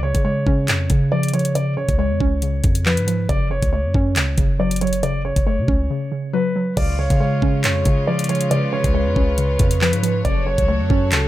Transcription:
0.00 0.13 C#2 loud
0.00 0.67 C#3 medium
0.00 0.21 C#5 medium
0.15 0.45 C#3 loud
0.15 kick medium
0.15 closed hi-hat medium
0.25 1.33 G#3 medium
0.25 1.08 C#5 medium
0.47 0.70 C#3 loud
0.47 1.55 C#4 medium
0.47 kick medium
0.68 0.89 F2 loud
0.68 0.89 C#3 medium
0.68 clap loud
0.68 closed hi-hat medium
0.90 1.54 C#3 medium
0.90 1.85 C#3 loud
0.90 kick loud
0.90 closed hi-hat medium
1.12 1.33 F3 medium
1.12 1.29 D5 medium
1.23 closed hi-hat medium
1.28 closed hi-hat medium
1.34 2.42 F3 medium
1.34 1.51 C#5 medium
1.34 closed hi-hat medium
1.39 closed hi-hat soft
1.45 closed hi-hat medium
1.55 1.76 C#3 medium
1.55 1.73 D5 medium
1.55 closed hi-hat medium
1.77 2.41 C#3 medium
1.77 1.95 C#5 medium
1.89 2.12 C#2 loud
1.89 kick medium
1.89 closed hi-hat medium
1.98 3.07 G#3 medium
1.98 2.82 C#5 medium
2.10 2.20 F2 loud
2.20 2.62 C#2 loud
2.20 3.29 C#4 medium
2.20 kick medium
2.42 2.62 C#3 medium
2.42 closed hi-hat medium
2.63 2.99 F2 loud
2.63 3.28 C#3 medium
2.63 kick loud
2.63 closed hi-hat medium
2.75 closed hi-hat medium
2.86 3.06 F3 medium
2.86 3.27 B4 medium
2.86 clap loud
2.97 3.28 G#2 loud
2.97 closed hi-hat medium
3.07 3.29 F3 medium
3.07 closed hi-hat medium
3.29 3.61 F#1 loud
3.29 3.49 C#3 medium
3.29 3.47 D5 loud
3.29 kick loud
3.29 closed hi-hat medium
3.50 4.15 C#3 medium
3.50 3.69 C#5 medium
3.62 3.86 C#2 loud
3.62 kick medium
3.62 closed hi-hat medium
3.73 4.81 A3 medium
3.73 4.56 C#5 medium
3.84 3.94 F#2 loud
3.94 4.18 F#2 loud
3.94 5.03 C#4 loud
3.94 kick medium
4.16 4.37 C#2 loud
4.16 4.36 C#3 medium
4.16 clap loud
4.16 closed hi-hat medium
4.37 5.32 F#1 loud
4.37 5.02 C#3 medium
4.37 kick loud
4.37 closed hi-hat medium
4.59 4.81 F#3 loud
4.59 4.77 D5 medium
4.71 closed hi-hat medium
4.76 closed hi-hat medium
4.81 5.90 F#3 medium
4.81 4.99 C#5 medium
4.81 closed hi-hat medium
4.87 closed hi-hat soft
4.93 closed hi-hat medium
5.03 5.24 C#3 medium
5.03 5.21 D5 loud
5.03 closed hi-hat medium
5.25 5.89 C#3 medium
5.25 5.42 C#5 medium
5.36 5.60 F#1 loud
5.36 kick medium
5.36 closed hi-hat medium
5.47 6.55 A3 medium
5.47 6.30 C#5 medium
5.58 5.68 C#3 loud
5.68 5.89 C#2 loud
5.68 6.77 C#4 loud
5.68 kick medium
5.90 6.10 C#3 medium
6.12 6.76 C#3 medium
6.33 6.55 F#3 loud
6.33 6.74 B4 medium
6.56 6.77 F#3 medium
6.77 7.09 C#2 loud
6.77 10.21 C#3 medium
6.77 6.98 C#3 medium
6.77 10.21 G#3 medium
6.77 10.21 F4 medium
6.77 11.28 C#5 medium
6.77 6.95 D5 loud
6.77 7.60 F5 loud
6.77 kick loud
6.77 closed hi-hat medium
6.77 crash loud
6.99 7.63 C#3 medium
6.99 7.16 C#5 medium
7.10 7.41 C#3 loud
7.10 kick medium
7.10 closed hi-hat medium
7.20 8.29 G#3 medium
7.20 8.03 C#5 medium
7.42 7.65 C#3 loud
7.42 8.51 C#4 medium
7.42 kick medium
7.64 7.85 F2 loud
7.64 7.84 C#3 medium
7.64 8.05 C#5 loud
7.64 clap loud
7.64 closed hi-hat medium
7.85 8.50 C#3 medium
7.85 8.80 C#3 loud
7.85 kick loud
7.85 closed hi-hat medium
8.07 8.28 F3 medium
8.07 8.25 D5 medium
8.19 closed hi-hat medium
8.24 closed hi-hat medium
8.29 9.38 F3 medium
8.29 8.47 C#5 medium
8.29 closed hi-hat medium
8.35 closed hi-hat soft
8.41 closed hi-hat medium
8.51 8.72 C#3 loud
8.51 10.21 B4 loud
8.51 8.69 D5 loud
8.51 closed hi-hat medium
8.73 9.37 C#3 medium
8.73 8.90 C#5 medium
8.84 9.08 C#2 loud
8.84 kick medium
8.84 closed hi-hat medium
8.94 10.03 G#3 medium
8.94 9.77 C#5 medium
9.06 9.16 F2 loud
9.16 9.58 C#2 loud
9.16 10.25 C#4 medium
9.16 kick medium
9.38 9.58 C#3 medium
9.38 closed hi-hat medium
9.59 9.94 F2 loud
9.59 10.23 C#3 medium
9.59 kick loud
9.59 closed hi-hat medium
9.71 closed hi-hat medium
9.81 10.01 F3 medium
9.81 10.22 B4 medium
9.81 clap loud
9.93 10.23 G#2 loud
9.93 closed hi-hat medium
10.03 10.25 F3 medium
10.03 closed hi-hat medium
10.25 10.57 F#1 loud
10.25 10.45 C#3 loud
10.25 11.28 F#3 medium
10.25 11.28 F#4 medium
10.25 11.28 A4 medium
10.25 11.08 C#5 loud
10.25 10.42 D5 loud
10.25 kick loud
10.25 closed hi-hat medium
10.46 11.10 C#3 medium
10.46 10.64 C#5 medium
10.58 10.81 C#2 loud
10.58 kick medium
10.58 closed hi-hat medium
10.68 11.28 A3 medium
10.68 11.28 C#5 medium
10.80 10.90 F#2 loud
10.90 11.13 F#2 loud
10.90 11.28 C#4 loud
10.90 kick medium
11.12 11.28 C#2 loud
11.12 11.28 C#3 medium
11.12 11.28 A4 medium
11.12 clap loud
11.12 closed hi-hat medium

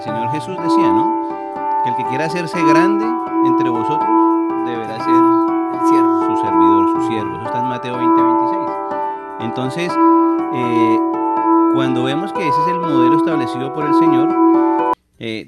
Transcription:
0.00 0.57 E4 medium
0.00 1.30 G4 medium
0.08 0.81 D4 medium
0.58 2.53 E4 medium
0.81 1.55 D4 medium
1.30 2.04 G4 medium
1.56 5.29 D4 medium
2.05 2.29 G4 medium
2.30 3.08 G4 medium
2.53 3.26 E4 medium
3.02 4.56 F#4 medium
3.27 4.00 E4 medium
3.75 6.21 A4 medium
4.01 4.99 E4 medium
4.50 4.75 G4 medium
4.75 5.54 G4 medium
5.00 5.73 E4 medium
5.48 7.01 F#4 medium
5.73 6.46 E4 medium
6.21 9.14 A4 medium
6.46 7.93 E4 medium
6.95 7.19 G4 medium
7.20 8.67 G4 medium
7.45 8.18 D4 medium
7.93 9.89 E4 medium
8.18 8.90 D4 medium
8.67 9.40 G4 medium
8.91 12.64 D4 medium
9.40 9.64 G4 medium
9.64 10.45 G4 medium
9.89 10.63 E4 medium
10.39 11.92 F#4 medium
10.63 11.36 E4 medium
11.13 14.06 A4 medium
11.37 12.83 E4 medium
11.86 12.10 G4 medium
12.10 13.38 G4 medium
12.35 14.78 B4 medium
12.83 13.81 E4 medium
13.32 14.06 F#4 medium
13.81 14.30 E4 medium
14.06 14.94 F#4 medium
14.30 14.94 E4 medium
14.54 14.94 D4 medium
14.79 14.94 B4 medium

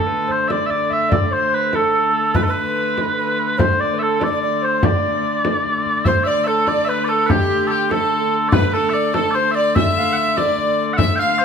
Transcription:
0.00 1.11 D3 medium
0.00 1.11 A3 medium
0.00 0.31 A4 medium
0.07 0.29 B4 medium
0.07 frame drum soft
0.28 0.50 C5 medium
0.28 0.48 C5 medium
0.28 frame drum soft
0.48 0.92 D5 medium
0.48 0.66 D5 medium
0.48 0.51 E5 medium
0.48 frame drum medium
0.66 0.70 E5 medium
0.70 0.93 D5 medium
0.70 frame drum soft
0.90 1.11 E5 medium
0.90 1.13 E5 medium
0.90 frame drum soft
1.09 6.06 D3 medium
1.09 6.06 A3 medium
1.09 1.25 D5 medium
1.09 1.33 D5 medium
1.09 frame drum medium
1.25 1.32 D5 medium
1.31 1.76 C5 medium
1.31 1.54 C5 medium
1.31 frame drum soft
1.54 1.75 B4 medium
1.73 2.11 A4 medium
1.73 2.35 A4 medium
1.73 frame drum medium
2.34 2.46 B4 medium
2.34 2.43 B4 medium
2.34 frame drum medium
2.43 2.50 A4 medium
2.47 3.13 B4 medium
2.47 3.59 B4 medium
2.56 frame drum soft
2.98 frame drum medium
3.18 3.37 B4 medium
3.57 3.81 C5 medium
3.57 frame drum medium
3.79 3.95 D5 medium
3.79 3.99 D5 medium
3.79 frame drum soft
3.94 4.01 B4 soft
3.99 4.22 A4 medium
3.99 4.23 A4 medium
3.99 4.03 E5 medium
4.20 4.25 D5 medium
4.20 4.65 D5 medium
4.20 frame drum medium
4.25 4.31 D5 medium
4.32 4.41 D5 medium
4.42 4.64 D5 medium
4.62 4.85 C5 medium
4.83 5.65 D5 medium
4.83 6.05 D5 medium
4.83 frame drum medium
5.45 frame drum medium
5.66 frame drum soft
5.86 frame drum soft
6.05 10.97 D3 medium
6.05 10.98 A3 medium
6.05 6.15 C5 medium
6.05 6.28 C5 medium
6.05 6.24 C5 medium
6.05 6.08 E5 medium
6.05 frame drum medium
6.24 6.45 D5 medium
6.24 6.49 D5 medium
6.24 6.28 E5 medium
6.24 frame drum soft
6.28 6.44 D5 medium
6.44 6.68 A4 medium
6.44 6.69 A4 medium
6.44 6.68 A4 medium
6.44 6.47 E5 medium
6.66 6.88 D5 medium
6.66 6.90 D5 medium
6.66 6.85 D5 medium
6.66 frame drum medium
6.85 7.09 B4 medium
6.85 7.11 B4 medium
6.85 6.89 E5 medium
6.89 7.04 B4 medium
7.04 7.28 A4 medium
7.04 7.09 D5 medium
7.09 7.26 A4 medium
7.09 7.33 A4 medium
7.26 7.67 G4 medium
7.26 7.30 B4 medium
7.26 frame drum medium
7.31 7.92 G4 medium
7.67 7.89 G4 medium
7.67 7.92 G4 medium
7.67 7.71 A4 medium
7.90 8.33 A4 medium
7.90 8.16 A4 medium
7.90 8.48 A4 medium
7.90 frame drum medium
8.17 8.36 A4 medium
8.48 8.71 B4 medium
8.48 8.75 B4 medium
8.48 8.53 D5 medium
8.52 8.73 B4 medium
8.52 frame drum medium
8.73 8.95 A4 medium
8.73 8.89 A4 medium
8.73 9.14 A4 medium
8.73 frame drum soft
8.89 9.14 D5 medium
8.89 8.93 E5 medium
8.94 9.13 D5 medium
9.14 9.37 A4 medium
9.14 9.31 A4 medium
9.14 9.36 A4 medium
9.14 frame drum medium
9.31 9.51 C5 medium
9.31 9.34 D5 medium
9.35 9.54 C5 medium
9.35 9.55 C5 medium
9.51 9.75 D5 medium
9.51 9.77 D5 medium
9.51 9.55 E5 medium
9.55 9.74 D5 medium
9.75 10.13 E5 medium
9.75 9.96 E5 medium
9.75 10.39 E5 medium
9.75 frame drum medium
9.97 10.18 F5 medium
9.97 frame drum soft
10.13 10.37 E5 medium
10.13 10.16 F#5 medium
10.17 10.39 E5 medium
10.17 frame drum soft
10.37 10.93 D5 medium
10.37 10.83 D5 medium
10.37 frame drum medium
10.58 frame drum soft
10.93 11.16 E5 loud
10.93 10.97 F#5 loud
10.97 11.44 D3 medium
10.97 11.44 A3 medium
10.97 11.17 E5 loud
10.97 11.21 E5 medium
10.97 frame drum medium
11.16 11.38 F5 loud
11.16 11.41 F5 medium
11.16 11.44 F5 medium
11.16 11.19 G5 loud
11.16 frame drum soft
11.38 11.44 C5 medium

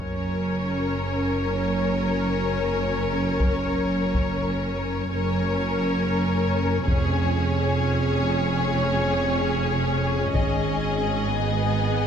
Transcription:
0.00 5.10 F#1 soft
0.00 5.10 F#2 soft
0.00 5.11 C#4 soft
0.00 5.11 A#4 soft
0.00 5.10 C#5 soft
3.40 taiko soft
4.14 taiko soft
5.12 6.85 F#1 soft
5.12 6.84 F#2 soft
5.12 6.85 C#4 soft
5.12 6.85 A#4 soft
5.12 6.85 C#5 soft
6.87 10.32 F1 soft
6.87 10.31 F2 medium
6.87 11.30 C#4 soft
6.87 10.32 G#4 medium
6.87 10.32 C#5 soft
6.87 taiko soft
10.35 12.06 G#1 soft
10.35 12.06 G#2 soft
10.35 12.06 G#4 soft
10.35 12.06 D#5 soft
10.35 taiko soft
11.34 12.06 B3 soft

